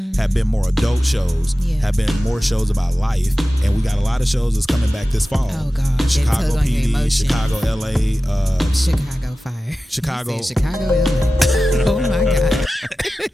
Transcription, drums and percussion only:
0.14 cabasa
0.31 cabasa
0.63 cabasa
0.78 snare, cabasa
0.96 cabasa
1.29 cabasa
1.44 cabasa
1.61 cabasa
1.94 cabasa
2.08 snare, cabasa
2.26 cabasa
2.59 cabasa
2.74 cabasa
2.91 cabasa
3.24 cabasa
3.39 snare, cabasa
3.57 cabasa
3.89 cabasa
4.05 cabasa
4.22 cabasa
4.55 cabasa
4.69 snare, cabasa
4.87 cabasa
5.20 cabasa
5.34 kick, cabasa
5.52 cabasa
5.85 cabasa
6.00 snare, cabasa
6.18 cabasa
6.32 kick
6.50 cabasa
6.66 cabasa
6.83 cabasa
7.16 cabasa
7.30 snare, cabasa
7.48 cabasa
7.63 kick
7.81 cabasa
7.95 kick, cabasa
8.14 cabasa
8.46 cabasa
8.61 snare, cabasa
8.79 cabasa
8.93 kick
9.11 cabasa
10.56 kick, cabasa
10.75 cabasa
11.06 snare, cabasa
11.22 kick, cabasa
11.40 cabasa
11.72 cabasa
11.87 kick, cabasa
12.05 cabasa
12.37 cabasa
12.52 kick, snare, cabasa

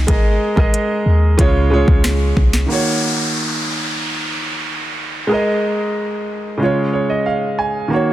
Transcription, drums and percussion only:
0.08 kick, closed hi-hat
0.57 kick
0.74 closed hi-hat
1.39 kick, closed hi-hat
1.88 kick
2.04 cross-stick, snare, closed hi-hat
2.37 kick
2.53 snare

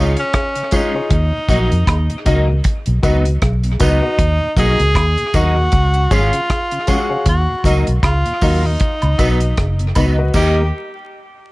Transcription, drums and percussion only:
0.17 closed hi-hat
0.34 kick, cross-stick, closed hi-hat
0.56 closed hi-hat
0.71 kick, closed hi-hat, tambourine
1.10 kick, closed hi-hat
1.49 kick, closed hi-hat, tambourine
1.72 closed hi-hat
1.87 kick, cross-stick, closed hi-hat, high woodblock
2.10 closed hi-hat
2.26 kick, closed hi-hat, tambourine
2.64 kick, closed hi-hat
2.86 closed hi-hat
3.03 kick, closed hi-hat, tambourine
3.25 closed hi-hat
3.42 kick, cross-stick, closed hi-hat
3.64 closed hi-hat
3.80 kick, closed hi-hat, tambourine
4.19 kick, closed hi-hat
4.57 kick, closed hi-hat, tambourine
4.79 closed hi-hat
4.95 kick, cross-stick, closed hi-hat, high woodblock
5.18 closed hi-hat
5.34 kick, closed hi-hat, tambourine
5.72 kick, closed hi-hat
5.94 closed hi-hat
6.11 kick, closed hi-hat, tambourine
6.33 closed hi-hat
6.50 kick, cross-stick, closed hi-hat
6.71 closed hi-hat
6.87 kick, closed hi-hat, tambourine
7.26 kick, closed hi-hat
7.64 kick, closed hi-hat, tambourine
7.87 closed hi-hat
8.03 kick, cross-stick, closed hi-hat, high woodblock
8.25 closed hi-hat
8.41 kick, open hi-hat, tambourine
8.80 kick, closed hi-hat
9.02 closed hi-hat, high woodblock
9.19 kick, closed hi-hat, tambourine
9.40 closed hi-hat
9.57 kick, cross-stick, closed hi-hat
9.79 closed hi-hat
9.95 kick, closed hi-hat, tambourine, high woodblock
10.34 kick, crash, tambourine

